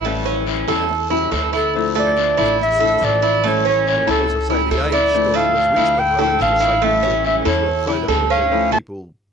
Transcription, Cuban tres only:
0.05 A3
0.25 C#4
0.68 A4
1.10 E4
1.32 A4
1.53 E4
1.95 A3
2.37 E4
2.80 A4
3.22 E4
3.44 A3
3.65 C#4
4.07 A4
4.50 E4
4.71 A4
4.92 E4
5.34 A3
5.76 E4
6.19 A4
6.60 E4
6.82 A3
7.03 C#4
7.45 A4
7.87 E4
8.08 A4
8.30 C#4
8.72 A3

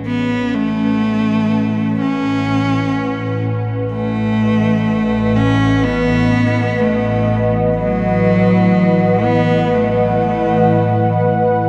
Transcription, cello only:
0.07 B3
0.55 A3
2.01 C#4
3.93 A3
5.36 C#4
5.84 B3
6.80 A3
7.76 F#3
9.24 B3
9.74 A3

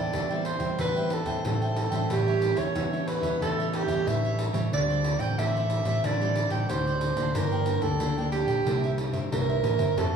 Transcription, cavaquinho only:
Already playing: C5 E5 G5
0.13 A4 C5 E5 G5
0.29 C5 E5 G5
0.59 C5 E5 G5
0.78 A4 C5 E5 G5
0.95 C5 E5 G5
1.11 muted cavaquinho stroke
1.26 C5 E5 G5
1.62 C5 E5 G5
1.90 C5 E5 G5
2.09 G4 A4 C#5 E5
2.26 A4 C#5 E5
2.41 muted cavaquinho stroke
2.56 A4 C#5 E5
2.74 G4 A4 C#5 E5
2.92 A4 C#5 E5
3.21 A4 C#5 E5
3.40 G4 A4 C#5 E5
3.58 A4 C#5 E5
3.72 muted cavaquinho stroke
3.86 A4 C#5 E5
4.23 A4 C#5 E5
4.53 A4 C#5 E5
4.72 F4 A4 C5 D5
4.88 A4 C5 D5
5.04 muted cavaquinho stroke
5.18 A4 C5 D5
5.38 F4 A4 C5 D5
5.54 A4 C5 D5
5.84 A4 C5 D5
6.04 F4 A4 C5 D5
6.20 A4 C5 D5
6.35 muted cavaquinho stroke
6.49 A4 C5 D5
6.86 A4 C5 D5
7.15 A4 C5 D5
7.35 F4 A#4 D5 G5
7.52 A#4 D5 G5
7.66 muted cavaquinho stroke
7.81 A#4 D5 G5
8.01 F4 A#4 D5 G5
8.17 A#4 D5 G5
8.46 A#4 D5 G5
8.65 E4 A#4 C5 E5
8.83 A#4 C5 E5
8.97 muted cavaquinho stroke
9.12 A#4 C5 E5
9.48 A#4 C5 E5
9.78 A#4 C5 E5
9.97 E4 A4 C5 F5

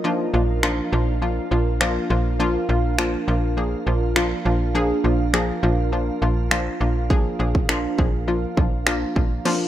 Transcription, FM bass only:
0.34 A#1
0.93 A#1
1.51 A#1
2.10 A#1
2.69 A#1
3.28 A#1
3.87 A#1
4.46 A#1
5.04 A#1
5.63 A#1
6.22 A#1
6.81 A#1
7.40 A#1
7.99 A#1
8.57 A#1
9.16 A#1

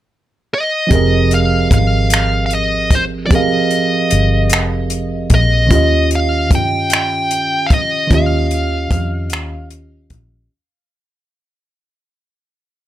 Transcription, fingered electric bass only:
0.92 F1
1.72 G#1
3.31 F1
4.12 G1
4.53 F1
5.31 A#1
5.71 D#2
6.51 G2
8.12 D#2
8.91 F2
9.32 D#2
10.11 A#1

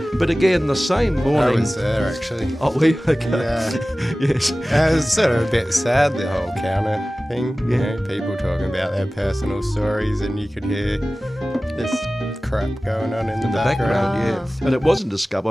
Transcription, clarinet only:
Already playing: G#4
0.28 G4
0.49 A#4
0.59 G#4
1.02 A#4
1.14 C5
1.23 D5
1.45 C5
1.55 G#4
1.64 A#4
1.84 C5
2.64 G#4
2.86 A#4
2.91 G#4
2.97 A#4
3.08 D5
3.29 D#5
3.50 D#5
3.72 C5
3.94 A#4
4.13 G#4
4.34 G#4
4.53 A#4
4.67 D#5
4.75 D5
4.94 D#5
5.16 D#5
5.36 C5
5.56 A#4
5.77 G#4
5.98 A#4
6.07 C5
6.17 D5
6.46 F5
6.56 G5
7.58 G#4
7.80 A#4
8.21 D5
8.62 C5
9.23 G4
9.46 F4
9.71 D#4
9.98 F4
10.19 G4
10.84 A#4
11.21 C5
11.28 A#4
11.36 C5
11.62 D5
11.83 D#5
12.84 F5
13.19 G5
13.57 G#5
13.78 G5
14.83 G5

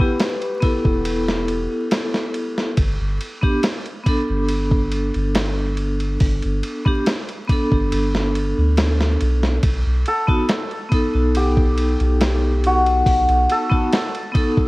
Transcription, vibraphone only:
0.00 B3 E4 G4
0.60 B3 E4
0.65 A4
3.41 B3 D4 G4
4.04 B3 D4
4.09 A4
6.85 B3 D4 G4
7.47 B3 D4
7.52 A4
10.27 B3 D#4 F#4
10.89 B3 D#4
10.94 A4
13.69 B3 D#4 F#4
14.32 B3 D#4
14.37 A4

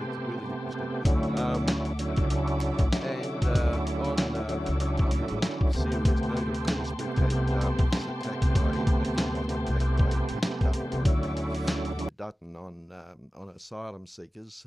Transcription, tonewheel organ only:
Already playing: C3 A3 B3 G4
0.42 C3 A3 B3 G4
0.72 C3 A3 B3 G4
1.04 D3 F#3 C#4 E4
1.99 D3 F#3 C#4 E4
2.30 F#3 C#4 D4 E4
2.93 D3 F#3 C#4 E4
3.23 D3 F#3 C#4 E4
3.53 D3 F#3 C#4 E4
4.48 D3 F#3 C#4 E4
4.80 F#3 C#4 D4 E4
5.41 D3 F#3 C#4 E4
5.74 C3 A3 B3 G4
6.05 C3 A3 B3 G4
6.98 C3 A3 B3 G4
7.30 C3 A3 B3 G4
7.92 C3 A3 B3 G4
8.24 C3 A3 B3 G4
8.54 C3 A3 B3 G4
9.48 C3 A3 B3 G4
9.80 C3 A3 B3 G4
10.42 C3 A3 B3 G4
10.73 C3 A3 B3 G4
11.04 D3 F#3 C#4 E4
11.99 D3 F#3 C#4 E4

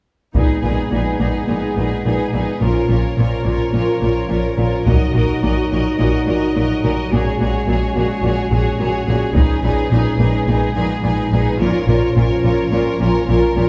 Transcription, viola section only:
0.35 D#4
0.64 D#4
0.92 D#4
1.20 D#4
1.49 D#4
1.77 D#4
2.05 D#4
2.34 D#4
2.62 F4
2.91 F4
3.18 F4
3.46 F4
3.73 F4
4.02 F4
4.30 F4
4.58 F4
4.87 F#4
5.15 F#4
5.43 F#4
5.72 F#4
5.99 F#4
6.27 F#4
6.56 F#4
6.84 F#4
7.12 F#4
7.39 F#4
7.68 F#4
7.95 F#4
8.23 F#4
8.51 F#4
8.79 F#4
9.08 F#4
9.36 D#4
9.64 D#4
9.91 D#4
10.20 D#4
10.48 D#4
10.76 D#4
11.03 D#4
11.32 D#4
11.59 F4
11.87 F4
12.15 F4
12.44 F4
12.71 F4
13.00 F4
13.29 F4
13.57 F4

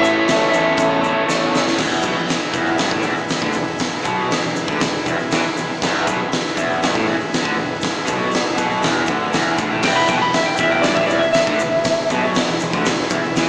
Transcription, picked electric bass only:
Already playing: A1
0.29 C#2
0.55 E2
0.78 E2
1.28 E2
1.79 E1
2.03 B1
2.16 E1
2.29 muted picked electric bass stroke
2.54 E1
2.78 G1
2.91 A1
3.04 E1
3.16 muted picked electric bass stroke
3.42 D2
3.55 E1
4.05 B1
4.31 muted picked electric bass stroke
4.44 E1
4.57 E1
4.68 D2
4.83 E1
5.06 E1
5.19 E1
5.33 E2
5.46 muted picked electric bass stroke
5.59 E1
5.70 muted picked electric bass stroke
5.82 E1
6.07 B1
6.20 E1
6.34 muted picked electric bass stroke
6.57 E1
6.83 G1
6.96 A1
7.09 E1
7.21 muted picked electric bass stroke
7.45 D2
7.60 E1
8.09 B1
8.34 muted picked electric bass stroke
8.47 E1
8.58 B1
8.85 E1
9.08 D2
9.35 E1
9.58 D2
9.73 A1
9.84 E1
10.09 B1
10.21 E1
10.35 muted picked electric bass stroke
10.59 E1
10.85 G1
10.97 A1
11.10 E1
11.23 muted picked electric bass stroke
11.47 D2
11.61 E1
12.10 B1
12.35 muted picked electric bass stroke
12.48 E1
12.62 E1
12.74 D2
12.86 E1
13.11 E1
13.23 E1
13.36 E2

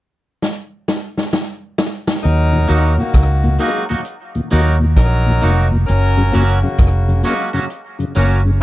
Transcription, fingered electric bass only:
2.25 D#2
2.70 D#2
3.15 C#2
4.53 D#2
4.97 A#1
5.44 F1
5.89 F#1
6.35 F#1
6.80 F1
8.17 F#1

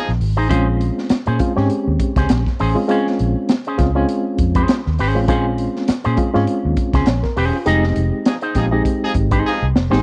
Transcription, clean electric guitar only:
0.37 D#4 G#4 C5
0.49 C#4 G#4 C5
1.27 C#4 G#4 C5
1.57 C#4 G#4 C#5
2.17 C#4 G#4 C5
2.60 C#4 G#4 C5
2.89 C#4 G#4 C#5
3.67 C#4 G#4 C5
3.95 C#4 G#4 C#5
4.55 C#4 G#4 C5
4.99 C#4 G#4 C5
5.28 C#4 G#4 C5
6.04 C#4 G#4 C5
6.35 C#4 G#4 C#5
6.94 C#4 G#4 C5
7.37 C#4 G#4 C5
7.67 D#4 G#4 D#5
8.42 D#4 G#4 C5
8.71 D#4 G#4 D#5
9.31 D#4 G#4 C5
9.91 D#4 G#4 C5

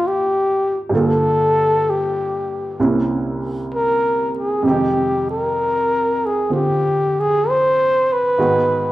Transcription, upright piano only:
Already playing: D#2 D#3 A#3 C4 D#4 F4 G5
0.89 G2 D3 A#3
0.94 F4 A4
2.80 C2 C3 A#3 C#4 E4
4.63 F2 C3 G#3
4.67 D#3 G5
6.50 D3 C4 F4
8.38 G#2 D#3 G#3 B3 F#4

